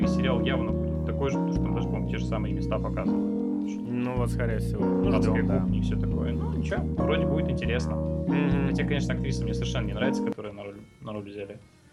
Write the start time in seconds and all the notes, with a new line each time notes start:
0.01 D#2 F#3 D#4 F4 C#5
0.68 D#2
1.32 F3 C#4 D#4 A#4
1.55 B1
3.05 G#3 B3 D4 A#4
4.16 A#1
4.79 F#3 B3 C#4 A#4
5.03 G#1
5.68 G#1
6.11 D#2
6.77 D#2
6.97 D#2 F#3 D#4 F4 C#5
7.64 D#2
8.27 F3 C#4 D#4 A#4
8.51 B1
10.01 G#3 B3 D4 A#4